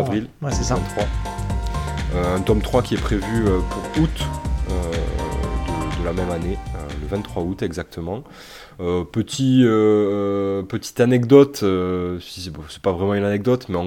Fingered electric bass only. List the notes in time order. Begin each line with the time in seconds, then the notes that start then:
0.52 G1
0.76 G1
1.14 G1
1.38 G1
1.74 D2
2.73 G1
3.10 G1
3.35 G1
4.20 D2
4.45 C2
4.69 C2
5.07 C2
5.32 C2
5.68 G1
6.66 A#1
7.04 A#1
7.28 A#1
7.53 F2
8.02 A#1